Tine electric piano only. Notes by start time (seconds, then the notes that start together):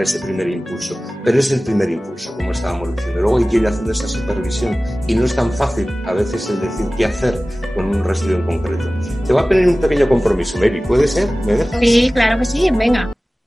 Already playing: G2 D3 A3 B3 F#4
0.93 G2 A3 B3 D4 F#4
1.66 G2 A3 B3 D4 F#4
1.95 G2 A3 B3 D4 A4
2.25 B2 A3 C#4 D4 B4
3.25 D3 A3 C#4
3.29 F#4
4.57 D3 A3 C#4 F#4
5.59 A3 C#4 D4 F#4
6.32 A3 C#4 D4 F#4
6.62 D3 A3 C#4 A4
7.91 D3 G3 A3 F#4
9.23 D3 G3 A3
9.27 F#4
10.26 G3 A3 D4 F#4
10.83 G3 A3 D4 F#4
10.98 D3 G3 A3
11.02 F#4
12.57 A3 C#4 E4 F#4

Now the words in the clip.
ese primer impulso, pero es el primer impulso, como estábamos diciendo. Luego hay que ir haciendo esa supervisión y no es tan fácil a veces el decir qué hacer con un residuo en concreto. Se va a poner un pequeño compromiso, Mary. ¿Puede ser? ¿Me dejas? Sí, claro que sí, venga.